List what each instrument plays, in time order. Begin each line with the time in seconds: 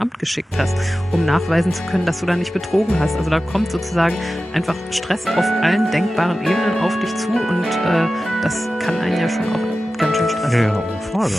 0.51 picked electric bass F#1, twelve-string acoustic guitar F#2 C#3 A3 C#4 F#4 G#4
0.82 twelve-string acoustic guitar A3 C#4 F#4 G#4
1.11 twelve-string acoustic guitar A3 C#4 F#4 G#4
1.41 twelve-string acoustic guitar A3 C#4 F#4 G#4
1.71 twelve-string acoustic guitar F#2 C#3 A3 C#4 F#4 G#4
2.01 twelve-string acoustic guitar A3 C#4 F#4 G#4
2.30 twelve-string acoustic guitar A3 C#4 F#4 G#4
2.60 twelve-string acoustic guitar A3 C#4 F#4 G#4
2.89 picked electric bass D2, twelve-string acoustic guitar D3 F#3 A3 F#4 B4
3.18 twelve-string acoustic guitar A3 F#4 B4
3.49 twelve-string acoustic guitar F#3 A3 F#4 B4
3.79 twelve-string acoustic guitar A3 F#4 B4
4.09 twelve-string acoustic guitar D3 F#3 A3 F#4 B4
4.37 twelve-string acoustic guitar A3 F#4 B4
4.67 twelve-string acoustic guitar F#3 A3 F#4 B4
4.97 twelve-string acoustic guitar A3 F#4 B4
5.25 twelve-string acoustic guitar F#2 C#3 A3 C#4 F#4 G#4, clean electric guitar F#3 A3 C#4, pedal steel guitar F#5
5.55 clean electric guitar F#3 A3, twelve-string acoustic guitar A3 C#4 F#4 G#4
5.85 clean electric guitar F#3 A3, twelve-string acoustic guitar A3 C#4 F#4 G#4
6.11 clean electric guitar F#3, twelve-string acoustic guitar G#4, pedal steel guitar E5
6.15 clean electric guitar A3, twelve-string acoustic guitar A3 C#4 F#4
6.44 twelve-string acoustic guitar F#2 C#3 A3 C#4 F#4 G#4, clean electric guitar F#3 A3 C#4, pedal steel guitar C#5
6.74 clean electric guitar F#3 A3, twelve-string acoustic guitar A3 C#4 F#4 G#4, pedal steel guitar C#5
7.03 clean electric guitar F#3 A3, twelve-string acoustic guitar A3 C#4 F#4 G#4
7.33 clean electric guitar F#3 A3, twelve-string acoustic guitar A3 C#4 F#4 G#4, pedal steel guitar B4
7.63 clean electric guitar D3 A3 B3, twelve-string acoustic guitar D3 F#3 A3 F#4 B4, pedal steel guitar A4
7.92 clean electric guitar D3 A3, twelve-string acoustic guitar F#4 B4, pedal steel guitar C#5
8.22 clean electric guitar D3 A3, twelve-string acoustic guitar F#3 A3 F#4 B4, pedal steel guitar B4
8.52 clean electric guitar D3 A3, twelve-string acoustic guitar A3 F#4 B4, pedal steel guitar B4
8.81 clean electric guitar D3 A3, twelve-string acoustic guitar D3 F#3 A3 F#4 B4
9.10 clean electric guitar D3 A3 B3, twelve-string acoustic guitar B4
9.14 twelve-string acoustic guitar A3 F#4
9.41 clean electric guitar D3 A3, twelve-string acoustic guitar F#3 A3 F#4 B4
9.70 clean electric guitar D3 A3, twelve-string acoustic guitar F#4 B4
9.74 twelve-string acoustic guitar A3
9.99 clean electric guitar A2 E3 A3, twelve-string acoustic guitar A2 E3 A3 C#4 E4 A4, pedal steel guitar E5
10.29 clean electric guitar A2 E3, twelve-string acoustic guitar A3 C#4 E4 A4
10.59 clean electric guitar A2 E3, twelve-string acoustic guitar A3 C#4 E4 A4
10.88 clean electric guitar A2 E3, twelve-string acoustic guitar A3 C#4 E4 A4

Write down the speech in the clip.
Amt geschickt hast, um nachweisen zu können, dass du da nicht betrogen hast. Also da kommt sozusagen einfach Stress auf allen denkbaren Ebenen auf dich zu und äh, das kann einen ja schon auch ganz schön stressen. Ja, ja, ohne Frage.